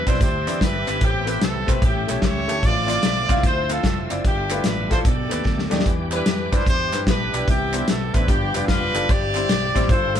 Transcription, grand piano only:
0.06 0.17 C4 medium
0.06 0.17 E4 medium
0.06 0.18 B4 medium
0.06 0.18 D5 medium
0.46 0.57 C4 medium
0.46 0.58 E4 medium
0.46 0.58 B4 medium
0.46 0.58 D5 medium
0.86 0.97 C4 medium
0.86 0.98 E4 medium
0.86 0.98 B4 medium
0.86 0.98 E5 medium
1.02 1.64 A2 medium
1.26 1.37 A3 medium
1.26 1.37 C4 medium
1.26 1.38 G4 medium
1.26 1.38 B4 medium
1.67 1.78 A3 medium
1.67 1.78 C4 medium
1.67 1.78 G4 medium
1.67 1.79 C5 medium
1.82 2.45 A2 medium
2.07 2.18 A3 medium
2.07 2.19 E4 medium
2.07 2.19 G4 medium
2.07 2.19 C#5 medium
2.48 2.59 A3 medium
2.48 2.59 E4 medium
2.48 2.59 G4 medium
2.48 2.60 A4 medium
2.62 3.25 A2 medium
2.87 2.99 C4 medium
2.87 2.99 E4 medium
2.87 2.99 F4 medium
2.87 2.99 D5 medium
3.28 3.39 C4 medium
3.28 3.40 E4 medium
3.28 3.40 F4 medium
3.28 3.40 F5 loud
3.69 3.80 C4 medium
3.69 3.80 E4 medium
3.69 3.80 F4 medium
3.69 3.81 F5 medium
4.09 4.20 C4 medium
4.09 4.20 E4 medium
4.09 4.21 F4 medium
4.09 4.21 D5 medium
4.25 4.87 G2 medium
4.50 4.61 A3 medium
4.50 4.61 E4 medium
4.50 4.62 F4 medium
4.50 4.62 B4 medium
4.90 5.01 A3 medium
4.90 5.01 E4 medium
4.90 5.01 F4 medium
4.90 5.02 A4 medium
5.06 5.68 B2 medium
5.30 5.41 A3 medium
5.30 5.41 D#4 medium
5.30 5.41 G4 medium
5.30 5.42 B4 medium
5.70 5.81 A3 medium
5.70 5.81 D#4 medium
5.70 5.82 G4 medium
5.70 5.82 D5 medium
5.86 6.48 E3 medium
6.11 6.22 G3 medium
6.11 6.23 D4 medium
6.11 6.23 E4 medium
6.11 6.23 B4 medium
6.52 6.63 G3 medium
6.52 6.63 D4 medium
6.52 6.63 E4 medium
6.52 6.63 B4 medium
6.92 7.03 G3 medium
6.92 7.03 D4 medium
6.92 7.04 E4 medium
6.92 7.04 B4 medium
7.33 7.44 G3 medium
7.33 7.44 D4 medium
7.33 7.44 E4 medium
7.33 7.45 G4 medium
7.48 8.10 C3 medium
7.73 7.84 B3 medium
7.73 7.84 D4 medium
7.73 7.84 E4 medium
7.73 7.84 C5 medium
8.14 8.24 B3 medium
8.14 8.24 D4 medium
8.14 8.25 E4 medium
8.14 8.25 C5 medium
8.28 8.91 G2 medium
8.54 8.65 G3 medium
8.54 8.65 D4 medium
8.54 8.66 F4 medium
8.54 8.66 B4 medium
8.94 9.05 G3 medium
8.94 9.05 D4 medium
8.94 9.05 F4 medium
8.94 9.06 A4 medium
9.09 9.72 G2 medium
9.35 9.46 G3 medium
9.35 9.46 C4 medium
9.35 9.46 E4 medium
9.35 9.47 C5 medium
9.75 9.86 G3 loud
9.75 9.86 C4 medium
9.75 9.86 E4 medium
9.75 9.87 C5 medium
9.88 10.20 G2 medium
10.14 10.20 A3 medium
10.14 10.20 F4 medium
10.14 10.20 G4 medium
10.14 10.20 C5 medium

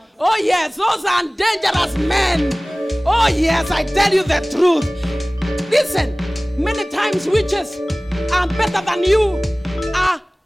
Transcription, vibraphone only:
1.73 2.28 D4 medium
1.73 2.29 A4 medium
1.77 2.30 C#5 medium
2.31 3.61 D4 medium
2.35 3.63 A4 medium
2.40 3.65 C#5 medium
3.63 4.76 D4 medium
3.68 4.79 A4 medium
3.72 4.81 D5 medium
4.81 5.36 D4 medium
4.81 5.37 A4 medium
4.85 5.38 C#5 medium
5.38 6.68 D4 medium
5.42 6.70 A4 medium
5.47 6.73 C#5 medium
6.71 7.84 D4 medium
6.76 7.86 A4 medium
6.80 7.88 D5 medium
7.88 8.44 E4 medium
7.88 8.45 A4 medium
7.93 8.46 D5 medium
8.46 9.76 E4 medium
8.50 9.78 A4 medium
8.55 9.81 D5 medium
9.78 10.07 E4 medium
9.82 10.07 A4 medium
9.87 10.07 E5 medium

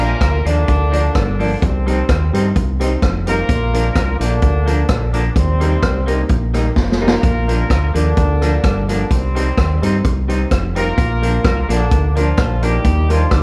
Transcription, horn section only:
0.00 0.42 A#3 loud
0.00 0.43 F4 medium
0.00 0.42 A#4 loud
0.48 1.36 D3 medium
0.48 1.37 A#3 medium
0.48 1.36 D4 medium
1.42 1.61 D3 medium
1.42 1.61 A#3 medium
1.42 1.61 D4 medium
1.64 2.57 G3 medium
1.64 2.57 C4 medium
3.28 4.17 A#3 loud
3.28 4.17 F4 medium
3.28 4.17 A#4 loud
4.19 5.10 D3 medium
4.19 5.11 A#3 medium
4.19 5.10 D4 medium
5.13 5.20 D3 medium
5.13 5.22 A#3 medium
5.13 5.20 D4 medium
5.29 5.36 D3 medium
5.29 5.36 D4 medium
5.35 6.29 C3 medium
5.35 6.30 G3 medium
5.35 6.29 C4 medium
7.02 7.91 A#3 medium
7.02 7.92 F4 medium
7.02 7.91 A#4 loud
7.96 8.85 D3 medium
7.96 8.85 A#3 medium
7.96 8.85 D4 medium
8.90 9.10 D3 medium
8.90 9.10 A#3 medium
8.90 9.10 D4 medium
9.13 10.01 G3 medium
9.13 10.01 C4 medium
10.77 11.66 A#3 loud
10.77 11.66 F4 medium
10.77 11.66 A#4 loud
11.70 12.13 D3 medium
11.70 12.13 A#3 medium
11.70 12.13 D4 medium
12.16 12.63 F3 medium
12.16 12.63 D4 medium
12.16 12.63 F4 medium
12.63 13.10 G3 medium
12.63 13.10 D#4 medium
12.63 13.10 G4 medium
13.10 13.32 F3 medium
13.10 13.32 D4 medium
13.10 13.32 F4 medium
13.33 13.42 G3 medium
13.33 13.42 D#4 medium
13.33 13.42 G4 medium

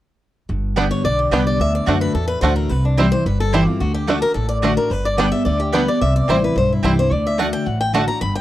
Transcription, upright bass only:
0.49 0.89 G1 medium
1.04 1.28 B1 medium
1.31 1.55 C2 medium
1.59 1.80 D2 medium
1.87 2.11 F#2 medium
2.14 2.38 E2 medium
2.42 2.66 D2 medium
2.70 3.10 C2 medium
3.26 3.65 G1 medium
3.81 4.21 D2 medium
4.35 4.75 A1 medium
4.90 5.31 G1 medium
5.46 5.86 D2 medium
6.02 6.21 C2 medium
6.28 6.52 A1 medium
6.56 6.80 B1 medium
6.83 7.07 C2 medium
7.11 7.51 D2 medium
7.67 8.06 A1 medium
8.21 8.41 G1 medium

